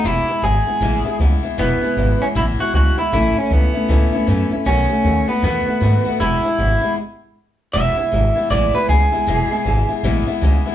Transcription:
X:1
M:4/4
L:1/8
Q:"Swing" 1/4=156
K:E
V:1 name="Clean electric guitar"
E2 G4 z2 | B,3 C E F F E | E C B,4- B, z | C3 B, B,4 |
E4 z4 | e4 =d B G2- | G4 z4 |]
V:2 name="Steel-string acoustic guitar"
[E,,B,,E,G,B,E] [E,G,B,E] [E,G,B,E] [E,G,B,E] [E,,B,,E,G,B,E] [E,G,B,E] [E,G,B,E] [E,G,B,E] | [E,,B,,E,G,B,E] [E,G,B,E] [E,G,B,E] [E,G,B,E] [E,,B,,E,G,B,E] [E,G,B,E] [E,G,B,E] [E,G,B,E] | [A,,E,A,CE] [A,CE] [E,A,CE] [A,CE] [A,,E,A,CE] [A,CE] [E,A,CE] [A,CE] | [B,,D,A,B,F] [A,B,F] [D,A,B,F] [A,B,F] [B,,D,A,B,F] [A,B,F] [D,A,B,F] [A,B,F] |
[E,,B,,E,G,B,E] [E,G,B,E] [E,G,B,E] [E,G,B,E] z4 | [E,,B,,E,G,B,E] [E,G,B,E] [E,G,B,E] [E,G,B,E] [E,,B,,E,G,B,E] [E,G,B,E] [E,G,B,E] [E,G,B,E] | [E,,B,,E,G,B,E] [E,G,B,E] [E,G,B,E] [E,G,B,E] [E,,B,,E,G,B,E] [E,G,B,E] [E,G,B,E] [E,G,B,E] |]
V:3 name="Upright bass" clef=bass
E,,, z G,,, z A,,, z C,, z | E,,, z G,,, z A,,, z C,, z | A,,, z C,, z C,, z F,, z | B,,, z D,, z E,, z G,, z |
E,,, z G,,, z4 z | E,,, z G,,, z A,,, z C,, z | E,,, z G,,, z A,,, z C,, z |]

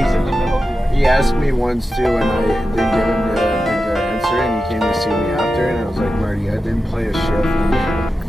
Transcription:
X:1
M:4/4
L:1/8
Q:1/4=207
K:F
V:1 name="Grand piano"
e z a g f3 a | g z4 g e c | B G z [Gceg] [EBce]3 [Fcdf]- | [Fcdf] [Ee]2 [Fcdf]2 [cfac'] [Adfa]2- |
[Adfa] [Bdfb]2 [Aa]2 [Bdfb]3 | z8 | z [E,EF]2 [E,EF]2 [C,Cc] [E,EF]2 |]
V:2 name="Grand piano" clef=bass
[G,,F,=B,]3 z4 z | [C,F,B,] z6 [C,E,B,]- | [C,E,B,]4 [C,E,B,]3 z | [D,F,C] z6 z |
z3 [D,F,D]4- [D,F,D] | z [C,E,B,] z6 | z8 |]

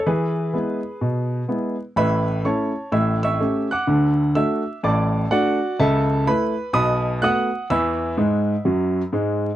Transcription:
X:1
M:4/4
L:1/8
Q:"Swing" 1/4=126
K:A
V:1 name="Grand piano"
[GB]6- [GB] z | [Beb]2 [cac']2 [ee'] [ec'e']2 [fd'f']- | [fd'f']2 [ee']2 [dad']2 [Fdf]2 | [Aea]2 [Bb]2 [^db^d']2 [fd'f']2 |
[ebe']6 z2 |]
V:2 name="Grand piano" clef=bass
E,2 [G,B,E]2 B,,2 [G,B,E]2 | [A,,,A,,]2 [A,CE]2 [A,,,A,,]2 [A,C=G]2 | [D,,D,]2 [A,DF]2 [A,,,A,,]2 [A,D]2 | [C,,C,]2 [A,E]2 [B,,,B,,]2 [A,B,F]2 |
[E,,E,]2 [G,,G,]2 [F,,F,]2 [G,,G,]2 |]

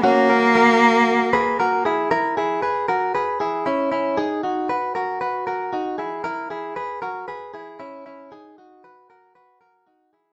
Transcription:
X:1
M:4/4
L:1/8
Q:1/4=116
K:B
V:1 name="Clean electric guitar"
[CF] [FA] [FA]3 [GB] [FA] [EG] | [EA] [EG] [GB] [FA] [GB] [EG] [CE] [CE] | [DG] [DF] [FB] [FA] [FB] [FA] [DF] [EG] | [EA] [EG] [GB] [FA] [GB] [EG] [CE] [CE] |
[DG] [DF] [FB] [FA] [FB] [FA] [DF] [EG] |]
V:2 name="Cello"
A,6- A, z | z8 | z8 | z8 |
z8 |]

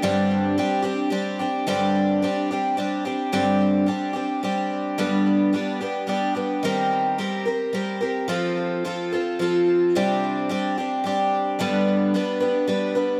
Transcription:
X:1
M:3/4
L:1/8
Q:1/4=109
K:Gmix
V:1 name="Twelve-string acoustic guitar"
[G,,D,G,CDG]2 [G,CDG] [G,CDG] [G,CDG] [G,CDG] | [G,,D,G,CDG]2 [G,CDG] [G,CDG] [G,CDG] [G,CDG] | [G,,D,G,CDG]2 [G,CDG] [G,CDG] [G,CDG]2 | [G,,D,G,B,DG]2 [G,B,DG] [G,B,DG] [G,B,DG] [G,B,DG] |
[_E,G,CG_B]2 [G,CGB] [CGB] [G,CGB] [CGB] | [F,CFA]2 [F,CFA] [CFA] [F,CFA]2 | [C,G,CDG]2 [G,CDG] [CDG] [G,CDG]2 | [G,,D,G,B,DB]2 [G,B,DB] [G,B,DB] [G,B,DB] [G,B,DB] |]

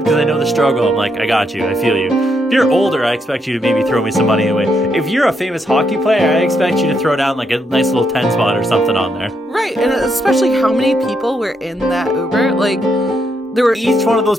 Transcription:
X:1
M:4/4
L:1/8
Q:1/4=117
K:F
V:1 name="Nylon-string guitar"
[B,,F,B,DFB]2 [B,DFB] [B,DFB]3 [B,DFB] [B,DFB] | [CDGc]2 [CDGc] [DGc]3 [CDGc] [CGA] | [F,G,CGA]2 [G,CGA] [CGA]3 [G,CGA] [CGA] | [F,G,CGA]2 [G,CGA] [CGA]3 [G,CGA] [CGA] |
[B,,F,B,DFB]2 [B,DFB] [B,DFB]3 [B,DFB] [B,DFB] | [CDGc]2 [CDGc] [DGc]3 [CDGc] [CGA] | [F,G,CGA]2 [G,CGA] [CGA]3 [G,CGA] [CGA] |]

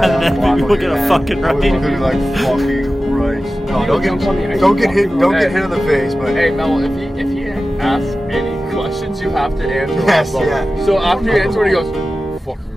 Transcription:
X:1
M:4/4
L:1/16
Q:1/4=116
K:Dblyd
V:1 name="Nylon-string guitar"
[D,F,A,DA]3 [D,F,A,DA]4 [A,DA]3 [F,A,DA]2 [D,F,A,DA]4 | [D,F,A,DA]3 [D,F,A,DA]4 [A,DA]3 [F,A,DA]2 [D,F,A,DA]4 | [B,,F,A,DA]3 [B,,F,A,DA]4 [A,DA]3 [F,A,DA]2 [B,,F,A,DA]4 | [B,,F,A,DA]3 [B,,F,A,DA]4 [A,DA]3 [F,A,DA]2 [B,,F,A,DA]4 |
[E,B,EG]3 [E,B,EG]4 [B,EG]3 [E,B,EG]2 [E,B,EG]4 | [E,B,EG]3 [E,B,EG]4 [B,EG]3 [E,B,EG]2 [E,B,EG]4 |]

